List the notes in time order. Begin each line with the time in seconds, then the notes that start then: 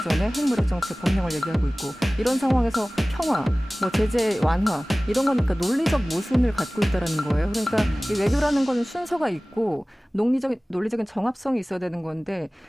0.10 kick, snare
0.35 open hi-hat
0.47 open hi-hat
0.58 kick
0.82 open hi-hat, high woodblock
1.06 kick, snare
1.30 open hi-hat
1.43 high woodblock
1.54 kick
1.78 open hi-hat
2.02 kick, snare
2.27 open hi-hat
2.50 kick
2.74 open hi-hat, high woodblock
2.98 kick, snare
3.22 open hi-hat
3.35 high woodblock
3.46 kick
3.70 open hi-hat
3.83 snare, high woodblock
3.94 kick, snare
4.19 open hi-hat
4.31 open hi-hat
4.42 kick
4.67 open hi-hat, high woodblock
4.90 kick, snare
5.14 open hi-hat
5.27 high woodblock
5.38 kick
5.63 open hi-hat
5.86 kick, snare
6.10 open hi-hat
6.34 kick
6.58 open hi-hat, high woodblock
6.82 kick, snare
7.06 open hi-hat
7.19 high woodblock
7.30 kick
7.54 open hi-hat
7.66 snare, high woodblock
7.78 kick, snare
8.02 open hi-hat
8.15 open hi-hat
8.26 kick, crash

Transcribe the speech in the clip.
전에 핵무력 정책 법령을 얘기하고 있고 이런 상황에서 평화, 뭐 제재 완화 이런 거니까 논리적 모순을 갖고 있다라는 거예요. 그러니까 음. 이 외교라는 거는 순서가 있고 논리적 논리적인 정합성이 있어야 되는 건데